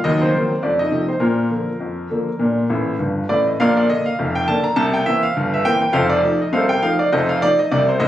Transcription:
0.04 0.30 D#2 medium
0.04 0.22 F#3 medium
0.04 0.21 D#4 medium
0.04 0.21 D#5 loud
0.22 0.61 C4 medium
0.22 0.62 C5 medium
0.34 0.51 D#3 medium
0.34 0.51 F#3 medium
0.34 0.51 A#3 medium
0.63 0.89 F2 medium
0.63 0.81 A3 medium
0.63 0.79 D4 medium
0.63 0.80 D5 medium
0.79 1.08 D#4 medium
0.79 1.04 D#5 medium
0.91 1.08 C3 medium
0.91 1.09 F3 medium
0.91 1.09 A3 medium
1.08 1.22 C4 medium
1.08 1.22 C5 medium
1.20 1.47 A#2 medium
1.20 1.49 A#3 medium
1.20 1.39 D4 soft
1.20 2.96 F4 medium
1.20 2.96 A#4 medium
1.50 1.68 D3 soft
1.50 1.68 F3 soft
1.50 1.68 A#3 soft
1.80 2.07 F2 medium
2.10 2.27 D3 soft
2.10 2.27 F3 soft
2.10 2.28 A#3 medium
2.39 2.66 A#2 medium
2.39 2.58 D4 soft
2.70 2.93 A1 medium
2.70 2.93 A2 medium
2.99 3.22 G1 medium
2.99 3.22 G2 medium
3.29 3.52 A1 medium
3.29 3.52 A2 medium
3.29 3.47 D5 medium
3.47 3.60 D#5 medium
3.60 3.85 A#1 medium
3.60 3.85 A#2 loud
3.60 3.76 A#4 medium
3.60 3.75 D5 medium
3.60 3.77 F5 loud
3.77 3.90 D5 loud
3.90 4.06 D3 medium
3.90 4.07 A#3 medium
3.90 4.06 D4 medium
3.90 4.06 D#5 loud
4.06 4.34 F5 loud
4.19 4.44 F1 medium
4.19 4.44 F2 medium
4.35 4.48 G5 loud
4.48 4.64 D3 medium
4.48 4.64 A#3 medium
4.48 4.65 D4 medium
4.48 4.65 A5 loud
4.64 4.77 A#5 medium
4.76 5.02 C2 medium
4.76 5.02 C3 loud
4.76 4.94 A5 loud
4.94 5.07 G5 loud
5.06 5.23 E3 medium
5.06 5.23 A#3 medium
5.06 5.23 C4 medium
5.06 5.23 E5 loud
5.23 5.51 F5 loud
5.37 5.62 G1 medium
5.37 5.62 G2 medium
5.54 5.66 E5 medium
5.65 5.82 E3 medium
5.65 5.82 A#3 medium
5.65 5.82 C4 medium
5.65 5.80 G5 loud
5.82 5.95 G5 medium
5.93 6.19 F1 medium
5.93 6.19 F2 loud
5.93 6.10 A4 medium
5.93 6.10 C5 medium
5.93 6.11 F5 loud
6.09 6.39 D5 loud
6.23 6.40 F3 medium
6.23 6.40 A3 medium
6.23 6.40 D#4 medium
6.42 6.54 D#5 medium
6.53 6.78 C2 medium
6.53 6.78 C3 medium
6.53 6.69 A4 medium
6.53 6.69 C5 medium
6.53 6.70 F5 loud
6.69 6.83 G5 loud
6.83 6.99 F3 medium
6.83 6.99 A3 medium
6.83 6.99 D#4 medium
6.83 7.00 F5 loud
6.99 7.12 D5 medium
7.12 7.38 F1 medium
7.12 7.38 F2 loud
7.12 7.29 A4 medium
7.12 7.29 C5 medium
7.12 7.29 D#5 loud
7.29 7.42 F5 loud
7.42 7.59 F3 medium
7.42 7.59 A3 medium
7.42 7.59 D#4 medium
7.42 7.59 D5 loud
7.59 7.72 D#5 medium
7.71 7.97 C2 medium
7.71 7.96 C3 medium
7.71 7.88 D5 loud
7.89 8.01 C5 medium
8.00 8.07 A1 loud
8.00 8.07 A2 loud
8.00 8.07 D#5 loud

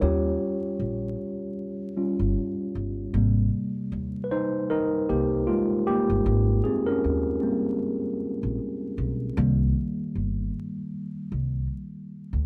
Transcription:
0.02 0.36 D#2 loud
0.02 1.15 G3 medium
0.02 1.15 C#4 soft
0.02 1.15 F4 medium
0.02 0.77 G4 medium
0.02 0.76 C#5 medium
0.79 1.14 A#1 medium
1.97 2.32 G3 medium
1.97 2.32 C#4 soft
1.97 2.32 F4 medium
2.19 2.34 G1 medium
2.75 3.09 G1 medium
3.14 3.48 G#1 loud
3.14 6.21 C3 soft
3.14 6.21 G3 medium
3.14 5.09 A#3 medium
3.92 4.26 D#2 medium
4.24 4.30 B4 medium
4.31 4.67 D#4 medium
4.31 4.67 C5 medium
4.70 5.06 D#4 medium
4.70 5.10 A#4 loud
5.09 5.43 C2 medium
5.09 5.27 A#3 medium
5.09 5.27 G4 medium
5.47 5.66 G#3 medium
5.47 5.65 F4 medium
5.87 6.61 A#3 medium
5.87 6.67 G4 loud
6.10 6.24 G1 medium
6.26 6.60 G#1 loud
6.64 6.76 C4 medium
6.64 6.74 G#4 medium
6.86 8.39 C#4 medium
6.86 8.38 A#4 medium
7.04 7.38 D#2 medium
7.42 7.96 G3 soft
7.42 7.97 A#3 medium
7.42 7.96 C4 medium
8.43 8.57 A#1 medium
8.98 9.32 B1 medium
9.37 9.71 C2 loud
9.37 12.44 D#3 medium
9.37 12.45 G3 medium
9.37 12.45 A#3 medium
10.15 10.49 G1 medium
11.32 11.66 C2 medium
12.33 12.46 D2 medium

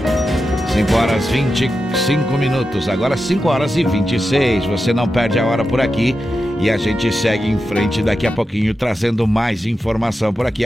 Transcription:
0.04 1.90 D#2 medium
0.04 5.81 F#3 medium
0.04 3.81 D#4 medium
0.04 1.02 F#4 medium
0.04 5.79 A#4 medium
0.04 1.91 D#5 medium
0.52 1.29 F#4 soft
0.99 1.75 A#3 soft
0.99 1.50 G#4 medium
1.46 2.22 A#2 soft
1.46 2.91 F#4 medium
1.94 2.70 A#3 soft
1.94 3.80 C5 medium
2.41 3.17 F#4 soft
2.89 3.65 A#3 soft
2.89 3.39 F4 soft
3.37 3.85 A#2 soft
3.37 3.85 D#4 soft
3.84 5.77 F#2 soft
3.84 7.78 C#4 medium
3.84 4.36 C#4 soft
3.84 5.27 A#4 soft
4.34 4.85 D#4 soft
4.34 5.12 F#4 soft
4.84 5.62 A#3 soft
4.84 5.33 C#4 soft
5.31 5.82 C#3 soft
5.31 5.82 D#4 soft
5.31 5.77 C5 soft
5.80 7.74 C#2 soft
5.80 6.70 F4 soft
5.80 7.78 F4 soft
5.80 7.74 A#4 soft
5.80 6.76 C#5 soft
6.31 7.10 F4 soft
6.80 7.58 A#3 soft
6.80 7.29 A#4 soft
7.28 7.78 G#2 soft
7.28 7.76 G#4 soft
7.76 8.35 D#2 medium
7.76 7.84 A#3 soft
7.76 8.35 D#4 soft
7.76 7.84 F#4 soft
7.76 8.35 F#4 medium
7.76 8.35 A#4 medium
8.25 8.33 A#3 soft
8.25 8.33 F#4 soft

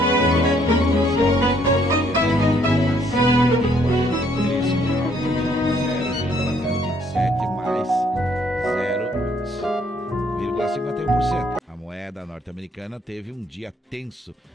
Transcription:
0.00 0.14 E2 medium
0.00 1.12 G#3 medium
0.00 0.42 B3 medium
0.00 0.18 C#4 medium
0.00 2.10 C#4 medium
0.00 0.42 B4 loud
0.07 0.19 C#6 medium
0.18 0.62 E2 medium
0.18 1.63 C#4 medium
0.18 0.30 B5 medium
0.31 0.43 C#6 medium
0.42 0.51 C#4 medium
0.42 0.52 C#5 medium
0.42 0.55 B5 medium
0.56 0.68 C#6 medium
0.68 1.11 E2 medium
0.68 0.76 A#3 medium
0.68 0.76 A#4 loud
0.68 0.79 B5 medium
0.80 0.92 C#6 medium
0.92 1.00 G#3 medium
0.92 1.16 G#4 medium
0.92 1.04 B5 medium
1.04 1.17 C#6 medium
1.17 1.60 F#1 medium
1.17 2.15 F#3 medium
1.17 1.25 A#3 medium
1.17 1.41 A#4 loud
1.17 1.28 A#5 medium
1.28 1.41 C#6 medium
1.41 1.50 B3 medium
1.41 1.49 B4 medium
1.41 1.53 A#5 medium
1.53 1.66 C#6 medium
1.66 2.09 F#1 medium
1.66 2.14 A#3 medium
1.66 1.74 C#4 medium
1.66 1.74 C#5 loud
1.66 1.78 A#5 medium
1.78 1.90 C#6 medium
1.90 1.98 D#4 medium
1.90 1.99 D#5 medium
1.90 2.02 A#5 soft
2.02 2.15 C#6 medium
2.14 2.58 G#1 medium
2.14 2.96 G#3 medium
2.14 2.96 B3 medium
2.14 2.63 B3 medium
2.14 2.39 E4 medium
2.14 2.23 E5 loud
2.14 2.26 G#5 medium
2.27 2.39 B5 medium
2.40 2.63 D#4 medium
2.40 2.48 D#5 medium
2.40 2.52 G#5 medium
2.52 2.64 B5 soft
2.64 3.07 G#1 medium
2.64 3.11 C#4 medium
2.64 2.88 E4 medium
2.64 2.72 E5 medium
2.64 2.75 G#5 medium
2.76 2.88 B5 soft
2.89 3.00 G#5 soft
3.01 3.12 B5 medium
3.12 3.56 E1 medium
3.12 3.58 G#3 medium
3.12 3.46 B3 medium
3.12 3.61 B3 medium
3.12 3.58 B3 medium
3.12 3.47 B4 loud
3.12 3.24 B5 medium
3.25 3.37 G#5 medium
3.38 3.49 B5 soft
3.49 3.61 A#3 medium
3.49 3.55 A#4 medium
3.49 3.62 G#5 soft
3.61 4.05 E1 medium
3.61 3.86 G#3 medium
3.61 4.11 G#3 medium
3.61 4.10 B3 medium
3.61 3.71 G#4 medium
3.61 3.73 B5 medium
3.74 3.86 G#5 soft
3.86 4.10 F#3 medium
3.86 4.11 F#4 medium
3.86 3.98 B5 soft
3.98 4.10 G#5 soft
4.11 4.55 E1 medium
4.11 4.19 E3 medium
4.11 5.10 G#3 medium
4.11 5.12 C#4 medium
4.11 4.20 E4 medium
4.11 4.22 E6 medium
4.23 4.36 C#6 medium
4.35 4.60 G#3 medium
4.35 4.45 G#4 medium
4.35 4.48 E6 medium
4.48 4.61 C#6 soft
4.60 5.06 E1 medium
4.60 4.86 F#3 medium
4.60 4.69 F#4 medium
4.60 4.72 E6 soft
4.73 4.86 C#6 soft
4.86 5.11 E3 medium
4.86 4.94 E4 medium
4.86 4.99 E6 soft
4.98 5.12 C#6 soft
5.05 5.12 E4 soft
5.12 5.57 F#1 medium
5.12 6.62 D#3 medium
5.12 6.12 F#3 soft
5.12 6.12 B3 soft
5.12 6.65 D#4 medium
5.12 6.87 D#4 medium
5.12 5.24 D#6 soft
5.24 5.37 B5 soft
5.38 5.50 D#6 soft
5.50 5.63 B5 soft
5.63 6.08 F#1 medium
5.63 5.98 D#6 medium
6.01 6.14 E6 medium
6.13 6.59 F#1 medium
6.13 6.89 F#3 medium
6.13 6.89 A#3 medium
6.13 6.20 F#6 medium
6.31 6.48 E6 medium
6.39 6.63 C#5 medium
6.48 6.65 D#6 medium
6.64 7.10 F#1 soft
6.64 6.88 D#5 soft
6.64 6.82 C#6 medium
6.83 7.00 A#5 medium
6.89 7.14 E5 medium
7.00 7.17 G#5 soft
7.15 7.56 B1 medium
7.15 7.56 B2 medium
7.15 9.10 F#3 soft
7.15 9.10 D#4 soft
7.15 7.39 F#5 medium
7.40 7.63 A#5 medium
7.65 7.82 F#3 soft
7.65 8.03 B3 soft
7.65 8.03 F#4 medium
7.65 8.02 D#5 medium
7.65 7.82 D#5 soft
7.65 7.88 G#5 medium
7.89 8.60 F#5 medium
8.15 8.54 F#1 medium
8.15 8.54 F#2 medium
8.15 9.10 B4 medium
8.64 8.80 F#3 soft
8.64 9.02 B3 soft
8.64 9.02 F#4 medium
8.64 9.01 D#5 soft
8.64 8.81 D#5 soft
8.64 8.87 E5 medium
8.88 9.12 D#5 medium
9.13 9.52 B1 medium
9.13 9.52 B2 medium
9.13 11.04 G#3 soft
9.13 11.04 F4 soft
9.13 9.61 G#4 medium
9.13 10.30 D5 medium
9.62 9.78 G#3 soft
9.62 9.98 G#3 medium
9.62 9.98 F4 soft
9.62 10.09 G4 medium
9.62 9.98 B4 medium
9.62 9.79 F5 soft
10.11 10.49 B1 medium
10.11 10.49 B2 medium
10.11 10.58 F4 medium
10.59 10.75 G#3 soft
10.59 10.95 G#3 soft
10.59 10.95 F4 medium
10.59 11.55 G#4 medium
10.59 10.95 B4 medium
10.59 10.75 F5 soft
11.08 11.46 B1 medium
11.08 11.46 B2 medium
11.08 11.59 F#3 medium
11.08 11.59 D#4 medium
11.08 11.30 F#5 medium
11.31 11.54 B5 medium
11.55 11.59 D#4 medium
11.55 11.59 G#5 medium

